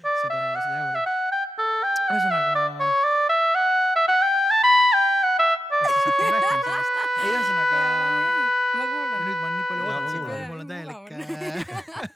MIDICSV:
0, 0, Header, 1, 2, 480
1, 0, Start_track
1, 0, Key_signature, 2, "minor"
1, 0, Tempo, 512383
1, 46, Time_signature, 3, 2, 24, 8
1, 1486, Tempo, 493421
1, 3406, Tempo, 539568
1, 4366, Tempo, 592885
1, 4846, Tempo, 652174
1, 5326, Tempo, 715137
1, 8643, End_track
2, 0, Start_track
2, 0, Title_t, "Oboe"
2, 0, Program_c, 0, 68
2, 43, Note_on_c, 0, 74, 61
2, 268, Note_off_c, 0, 74, 0
2, 278, Note_on_c, 0, 76, 54
2, 517, Note_on_c, 0, 78, 60
2, 531, Note_off_c, 0, 76, 0
2, 888, Note_on_c, 0, 76, 60
2, 902, Note_off_c, 0, 78, 0
2, 987, Note_off_c, 0, 76, 0
2, 993, Note_on_c, 0, 78, 61
2, 1229, Note_off_c, 0, 78, 0
2, 1235, Note_on_c, 0, 79, 67
2, 1346, Note_off_c, 0, 79, 0
2, 1482, Note_on_c, 0, 69, 70
2, 1725, Note_on_c, 0, 79, 72
2, 1739, Note_off_c, 0, 69, 0
2, 1965, Note_on_c, 0, 78, 73
2, 1979, Note_off_c, 0, 79, 0
2, 2187, Note_on_c, 0, 76, 75
2, 2201, Note_off_c, 0, 78, 0
2, 2419, Note_off_c, 0, 76, 0
2, 2425, Note_on_c, 0, 74, 72
2, 2534, Note_off_c, 0, 74, 0
2, 2665, Note_on_c, 0, 73, 76
2, 2899, Note_on_c, 0, 74, 83
2, 2913, Note_off_c, 0, 73, 0
2, 3139, Note_off_c, 0, 74, 0
2, 3145, Note_on_c, 0, 76, 85
2, 3396, Note_on_c, 0, 78, 92
2, 3410, Note_off_c, 0, 76, 0
2, 3750, Note_off_c, 0, 78, 0
2, 3757, Note_on_c, 0, 76, 84
2, 3862, Note_off_c, 0, 76, 0
2, 3868, Note_on_c, 0, 78, 97
2, 3991, Note_on_c, 0, 79, 89
2, 4004, Note_off_c, 0, 78, 0
2, 4247, Note_on_c, 0, 81, 96
2, 4260, Note_off_c, 0, 79, 0
2, 4355, Note_off_c, 0, 81, 0
2, 4361, Note_on_c, 0, 83, 113
2, 4602, Note_on_c, 0, 79, 97
2, 4614, Note_off_c, 0, 83, 0
2, 4842, Note_on_c, 0, 78, 85
2, 4853, Note_off_c, 0, 79, 0
2, 4959, Note_off_c, 0, 78, 0
2, 4963, Note_on_c, 0, 76, 89
2, 5070, Note_off_c, 0, 76, 0
2, 5202, Note_on_c, 0, 74, 82
2, 5323, Note_on_c, 0, 73, 82
2, 5334, Note_off_c, 0, 74, 0
2, 5820, Note_off_c, 0, 73, 0
2, 5828, Note_on_c, 0, 71, 78
2, 8353, Note_off_c, 0, 71, 0
2, 8643, End_track
0, 0, End_of_file